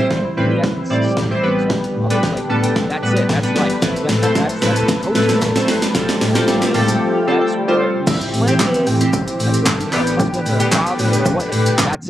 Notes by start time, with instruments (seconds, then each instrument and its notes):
Already playing: supersaw synth E3 C4 G4, synth keys G3
0.00 synth keys C4 E4 C5
0.11 sub bass A1, synth pluck G3, kick, snare
0.25 synth pluck E4
0.37 sub bass A2, synth keys G3 C4 E4 B4, synth pluck C5
0.51 synth pluck G5
0.64 sub bass G1, kick, snare
0.78 synth pluck E4
0.90 sub bass A2, synth keys G3 C4 E4 D5, synth pluck C5
1.04 synth pluck G5
1.17 sub bass A2, synth pluck G3, kick, snare
1.31 synth keys G3 C4 E4 C5, synth pluck E4
1.43 sub bass A1, supersaw synth D3 B4, synth keys G3 B3 D4 B4, synth pluck B4
1.70 synth pluck G3, kick, snare
1.84 closed hi-hat
1.96 sub bass A2
2.10 synth keys G3 B3 D4 B4, synth pluck G5, closed hi-hat
2.23 sub bass A1, synth pluck G3, kick, snare
2.37 synth pluck D4, closed hi-hat
2.49 sub bass A2, synth keys G3 B3 D4 A4, synth pluck B4
2.64 synth pluck G5, closed hi-hat
2.76 sub bass D1, kick, snare
2.90 synth pluck D4, closed hi-hat
3.02 sub bass A2, synth keys G3 B3 D4 B4, synth pluck B4
3.17 synth pluck G5, closed hi-hat
3.29 sub bass A2, synth pluck G3, kick, snare
3.43 synth keys G3 B3 D4 B4, synth pluck D4, closed hi-hat
3.56 sub bass G1, synth pluck B4, snare
3.70 closed hi-hat
3.82 sub bass A1, supersaw synth C3 A4, synth keys A3 C4 E4 B4, synth pluck A3, kick, snare, shaker
3.96 closed hi-hat, shaker
4.09 sub bass A2, snare, open hi-hat, shaker
4.23 synth keys A3 C4 E4 C5, synth pluck A5, closed hi-hat, shaker
4.35 sub bass A1, synth pluck A3, kick, snare, shaker
4.49 synth pluck C4, closed hi-hat, shaker
4.62 sub bass A2, synth keys A3 C4 E4 B4, synth pluck B4, snare, open hi-hat, shaker
4.76 synth pluck A5, closed hi-hat, shaker
4.88 sub bass E1, kick, snare, shaker
5.03 synth pluck C4, closed hi-hat, shaker
5.15 sub bass A2, synth keys A3 C4 E4 B4, synth pluck B4, snare, open hi-hat, shaker
5.29 synth pluck A5, snare, closed hi-hat, shaker
5.41 sub bass A2, synth pluck A3, kick, snare, shaker
5.55 synth keys A3 C4 E4 C5, synth pluck C4, snare, closed hi-hat, shaker
5.68 sub bass G1, synth pluck B4, snare, open hi-hat, shaker
5.82 snare, closed hi-hat, shaker
5.95 sub bass A1, supersaw synth F3 A3 G4, synth keys G3 C4 F4 A4, synth pluck G3, kick, snare, shaker
6.09 snare, closed hi-hat, shaker
6.21 sub bass A2, snare, open hi-hat, shaker
6.35 synth keys G3 C4 F4 A4, synth pluck G5, snare, closed hi-hat, shaker
6.48 sub bass A1, synth pluck G3, snare, shaker
6.62 synth pluck F4, snare, closed hi-hat, shaker
6.74 sub bass A2, synth keys G3 C4 F4 A4, synth pluck A4, open hi-hat, shaker
6.88 synth pluck G5, closed hi-hat, shaker
7.15 synth pluck F4
7.27 synth keys G3 C4 F4 A4, synth pluck A4
7.42 synth pluck G5
7.54 synth pluck G3
7.68 synth keys G3 C4 F4 C5, synth pluck F4
7.81 synth pluck A4
8.07 sub bass A1, supersaw synth E3 C4 G4, synth keys C4 E4 G4, synth pluck E4 E5, kick, crash, impact, shaker
8.21 sub bass A1, closed hi-hat, shaker
8.34 sub bass A2, open hi-hat, shaker
8.47 synth keys C4 E4 G4, synth pluck G4 G5, closed hi-hat, shaker
8.60 sub bass G1, kick, snare, clap, shaker
8.74 closed hi-hat, shaker
8.87 sub bass A2, synth pluck G4 G5, open hi-hat, shaker
9.01 synth keys C4 E4 G4, closed hi-hat, shaker
9.13 sub bass A1, kick, shaker
9.28 closed hi-hat, shaker
9.40 sub bass A2, open hi-hat, shaker
9.54 closed hi-hat, shaker
9.66 sub bass G2, synth pluck A4 A5, kick, snare, clap, shaker
9.81 closed hi-hat, shaker
9.93 sub bass A1, supersaw synth D3 B4, synth keys B3 D4 G4, synth pluck B4 B5, clap, open hi-hat, shaker
10.07 closed hi-hat, shaker
10.20 synth pluck G4 G5, kick, shaker
10.34 sub bass A1, closed hi-hat, shaker
10.46 sub bass A2, open hi-hat, shaker
10.60 synth keys B3 D4 G4, synth pluck G4 G5, closed hi-hat, shaker
10.72 sub bass D1, kick, snare, clap, shaker
10.87 closed hi-hat, shaker
10.99 sub bass A2, synth pluck G4 G5, open hi-hat, shaker
11.13 closed hi-hat, shaker
11.26 sub bass A1, kick, shaker
11.40 closed hi-hat, shaker
11.52 sub bass A2, open hi-hat, shaker
11.66 closed hi-hat, shaker
11.78 sub bass G2, kick, snare, clap, shaker